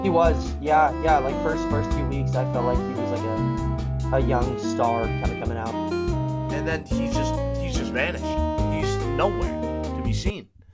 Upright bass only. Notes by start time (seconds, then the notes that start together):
0.04 G#1
0.25 D2
0.46 D2
1.08 G1
1.70 G1
1.91 C2
2.12 C2
2.74 G2
3.36 C2
3.58 C2
3.78 C2
4.41 G2
5.04 C2
5.25 F2
5.45 F2
6.08 C2
6.71 F2
6.91 A#1
7.12 A#1
7.75 D#2
8.37 D#2
8.58 G#1
8.80 G#1
9.42 D#2
10.05 G#1
10.26 G#1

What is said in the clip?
He was, yeah, yeah. Like first first few weeks, I felt like he was like a a young star kind of coming out. and then he's just he's just vanished. He's nowhere to be seen.